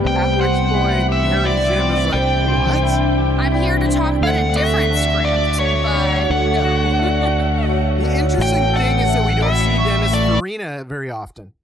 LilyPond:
<<
  \new Staff \with { instrumentName = "Lead electric guitar" } { \time 6/8 \key d \major \tempo 4. = 58 g''8 fis''4 e''8 d''4 | g''2 r4 | fis''8 e''4 d''8 cis''4 | fis''2 r4 |
g''8 fis''4 e''4 d''8 | }
  \new Staff \with { instrumentName = "Vibraphone" } { \time 6/8 \key d \major c''4 e''4 d''4 | c''4 e''4 d''4 | a'4 d''4 cis''4 | a'4 d''4 cis''4 |
cis''4 e''4 cis'''4 | }
  \new Staff \with { instrumentName = "Ambient pad" } { \time 6/8 \key d \major << { <e d'>2.~ | <e d'>2. | <d fis'>2.~ | <d fis'>2. |
<a e'>2. | } \\ { c'2. | c'2. | r2. | r2. |
r2. | } >> }
  \new Staff \with { instrumentName = "Clean electric guitar" } { \time 6/8 \key d \major c8 c''8 e'8 g'8 e'8 c'8 | c8 c''8 e'8 g'8 e'8 c'8 | d,8 fis'8 a4 a8 d8 | d,8 fis'8 a4 a8 d8 |
a,8 a'4 e'4 a8 | }
  \new Staff \with { instrumentName = "Fingered electric bass" } { \clef bass \time 6/8 \key d \major c,2. | c,2. | d,2. | d,2. |
a,,2. | }
>>